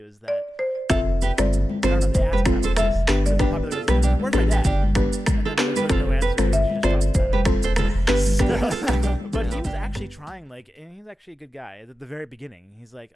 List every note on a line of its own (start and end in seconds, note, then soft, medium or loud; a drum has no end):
0.28 0.57 D5 loud
0.59 0.88 C5 medium
0.89 1.31 F1 loud
0.89 1.34 C4 loud
0.89 1.34 F4 medium
0.89 1.00 F4 medium
0.89 1.34 A4 medium
0.89 0.99 A4 loud
0.89 1.34 C5 loud
0.89 1.35 E5 loud
0.89 finger snap medium
0.89 kick loud
0.89 cross-stick medium
0.89 low conga medium
0.89 shaker medium
1.21 1.31 G4 medium
1.21 1.30 B4 medium
1.21 shaker medium
1.38 1.65 G1 medium
1.38 1.80 C4 medium
1.38 1.80 F4 medium
1.38 1.80 A4 medium
1.38 1.80 C5 medium
1.38 1.85 D5 loud
1.38 finger snap medium
1.38 cross-stick loud
1.38 high conga medium
1.38 shaker medium
1.53 low conga medium
1.53 shaker medium
1.69 high conga medium
1.83 2.10 G1 medium
1.83 2.12 C4 medium
1.83 2.12 F4 medium
1.83 2.13 A4 medium
1.83 1.93 A4 medium
1.83 2.13 C5 medium
1.83 1.93 C5 medium
1.83 finger snap medium
1.83 cross-stick medium
1.83 shaker medium
2.01 shaker medium
2.14 2.56 F1 loud
2.14 2.79 C5 medium
2.14 kick medium
2.14 low conga medium
2.14 shaker medium
2.33 2.40 G4 medium
2.33 2.40 B4 medium
2.33 high conga medium
2.46 2.64 C4 medium
2.46 2.65 F4 medium
2.46 2.65 A4 medium
2.46 2.65 C5 medium
2.46 finger snap medium
2.46 kick loud
2.46 cross-stick medium
2.46 high conga medium
2.46 shaker medium
2.63 2.90 E1 medium
2.63 2.71 A4 medium
2.63 2.71 C5 medium
2.63 shaker medium
2.77 2.87 F4 medium
2.77 2.87 A4 medium
2.77 3.27 E5 loud
2.77 finger snap medium
2.77 cross-stick medium
2.77 high conga medium
2.77 low conga medium
2.77 shaker medium
2.94 3.06 F1 medium
3.08 3.62 G1 loud
3.08 3.27 B3 medium
3.08 3.27 D4 medium
3.08 3.27 G4 medium
3.08 3.18 G4 medium
3.08 3.27 B4 medium
3.08 3.18 B4 medium
3.08 finger snap medium
3.08 cross-stick loud
3.08 clap loud
3.08 shaker medium
3.26 4.47 D5 medium
3.26 high conga medium
3.26 shaker medium
3.39 3.84 B3 loud
3.39 3.84 D4 medium
3.39 3.50 D4 medium
3.39 3.84 G4 medium
3.39 3.49 G4 medium
3.39 3.84 B4 loud
3.39 finger snap medium
3.39 kick loud
3.39 cross-stick medium
3.39 low conga medium
3.39 shaker medium
3.71 3.81 F4 medium
3.71 3.80 A4 medium
3.71 shaker medium
3.88 4.15 B1 medium
3.88 4.30 B3 medium
3.88 4.30 D4 medium
3.88 4.30 G4 medium
3.88 3.96 G4 medium
3.88 4.30 B4 medium
3.88 3.96 B4 medium
3.88 finger snap medium
3.88 cross-stick loud
3.88 high conga medium
3.88 shaker medium
4.03 4.12 D4 medium
4.03 4.11 G4 medium
4.03 low conga medium
4.03 shaker medium
4.20 high conga medium
4.33 4.60 A1 medium
4.33 4.62 B3 medium
4.33 4.62 D4 medium
4.33 4.43 F4 medium
4.33 4.62 G4 medium
4.33 4.43 A4 medium
4.33 4.62 B4 medium
4.33 finger snap medium
4.33 cross-stick medium
4.33 shaker medium
4.51 4.59 G4 medium
4.51 4.58 B4 medium
4.51 shaker medium
4.64 5.06 G1 loud
4.64 4.81 D4 medium
4.64 4.81 G4 medium
4.64 kick medium
4.64 low conga medium
4.64 shaker medium
4.83 high conga medium
4.95 5.14 B3 medium
4.95 5.14 D4 medium
4.95 5.15 G4 medium
4.95 5.15 B4 medium
4.95 finger snap medium
4.95 kick medium
4.95 cross-stick medium
4.95 high conga medium
4.95 shaker soft
5.13 shaker medium
5.26 finger snap medium
5.26 kick medium
5.26 cross-stick medium
5.26 high conga medium
5.26 low conga medium
5.26 shaker medium
5.45 5.53 F4 medium
5.45 5.52 A4 medium
5.58 5.77 B3 medium
5.58 5.77 D4 medium
5.58 5.77 G4 medium
5.58 5.77 B4 medium
5.58 finger snap medium
5.58 cross-stick loud
5.58 clap loud
5.58 shaker medium
5.76 5.84 G4 medium
5.76 5.83 B4 medium
5.76 high conga medium
5.76 shaker medium
5.89 6.31 F1 loud
5.89 6.34 C4 loud
5.89 6.34 F4 medium
5.89 6.00 F4 medium
5.89 6.34 A4 medium
5.89 5.99 A4 loud
5.89 6.34 C5 loud
5.89 finger snap medium
5.89 kick loud
5.89 cross-stick medium
5.89 low conga medium
5.89 shaker medium
6.21 6.31 G4 medium
6.21 6.30 B4 medium
6.21 shaker medium
6.38 6.65 G1 medium
6.38 6.80 C4 medium
6.38 6.80 F4 medium
6.38 6.80 A4 medium
6.38 6.80 C5 medium
6.38 finger snap medium
6.38 cross-stick medium
6.38 high conga medium
6.38 shaker medium
6.53 6.85 E5 loud
6.53 low conga medium
6.53 shaker medium
6.69 high conga medium
6.83 7.10 G1 medium
6.83 7.12 C4 medium
6.83 7.12 F4 medium
6.83 7.12 A4 medium
6.83 6.93 A4 medium
6.83 7.13 C5 medium
6.83 6.93 C5 medium
6.83 7.16 D5 loud
6.83 finger snap medium
6.83 cross-stick medium
6.83 shaker medium
7.01 shaker medium
7.14 7.56 F1 loud
7.14 7.74 C5 medium
7.14 kick medium
7.14 low conga medium
7.14 shaker medium
7.33 7.40 G4 medium
7.33 7.40 B4 medium
7.33 high conga medium
7.45 7.64 C4 medium
7.45 7.64 F4 medium
7.45 7.65 A4 medium
7.45 7.65 C5 medium
7.45 finger snap medium
7.45 kick loud
7.45 cross-stick medium
7.45 high conga medium
7.45 shaker medium
7.63 7.90 E1 medium
7.63 7.72 A4 medium
7.63 7.71 C5 medium
7.63 shaker medium
7.76 7.87 F4 medium
7.76 7.87 A4 medium
7.76 finger snap medium
7.76 cross-stick medium
7.76 high conga medium
7.76 low conga medium
7.76 shaker medium
7.94 8.06 F1 medium
8.08 8.62 G1 loud
8.08 8.27 B3 medium
8.08 8.27 D4 medium
8.08 8.27 G4 medium
8.08 8.18 G4 medium
8.08 8.27 B4 medium
8.08 8.67 B4 loud
8.08 8.18 B4 medium
8.08 finger snap medium
8.08 cross-stick loud
8.08 clap loud
8.08 shaker medium
8.26 high conga medium
8.26 shaker medium
8.39 8.84 B3 loud
8.39 8.84 D4 medium
8.39 8.50 D4 medium
8.39 8.84 G4 medium
8.39 8.49 G4 loud
8.39 8.84 B4 loud
8.39 finger snap medium
8.39 kick loud
8.39 cross-stick medium
8.39 low conga medium
8.39 shaker medium
8.71 8.81 F4 medium
8.71 8.80 A4 medium
8.71 open hi-hat medium
8.71 shaker medium
8.88 9.15 B1 medium
8.88 9.30 B3 medium
8.88 9.30 D4 medium
8.88 9.30 G4 medium
8.88 8.96 G4 medium
8.88 9.30 B4 medium
8.88 8.96 B4 medium
8.88 finger snap medium
8.88 cross-stick loud
8.88 high conga medium
8.88 shaker medium
9.03 9.12 D4 medium
9.03 9.11 G4 medium
9.03 low conga medium
9.03 shaker medium
9.20 high conga medium
9.33 9.60 A1 medium
9.33 9.62 B3 medium
9.33 9.63 D4 medium
9.33 9.43 F4 medium
9.33 9.63 G4 medium
9.33 9.43 A4 medium
9.33 9.63 B4 medium
9.33 kick loud
9.33 shaker medium
9.51 9.59 G4 medium
9.51 9.58 B4 medium
9.51 shaker medium
9.64 10.06 G1 loud
9.64 9.82 D4 medium
9.64 9.81 G4 medium
9.64 kick medium
9.64 low conga medium
9.64 shaker medium
9.83 high conga medium
9.95 10.14 B3 medium
9.95 10.15 D4 medium
9.95 10.15 G4 medium
9.95 10.15 B4 medium
9.95 finger snap medium
9.95 kick medium
9.95 cross-stick medium
9.95 mid tom loud
9.95 high conga medium
9.95 shaker medium
10.13 shaker medium
10.27 kick medium
10.27 snare medium
10.27 high conga medium
10.27 low conga medium
10.27 shaker medium
10.45 10.53 F4 medium
10.45 10.52 A4 medium
10.58 10.77 B3 medium
10.58 10.77 D4 medium
10.58 10.77 G4 medium
10.58 10.77 B4 medium
10.58 mid tom loud
10.58 shaker medium
10.75 10.84 G4 medium
10.75 10.83 B4 medium
10.75 snare medium
10.75 high conga medium
10.75 shaker medium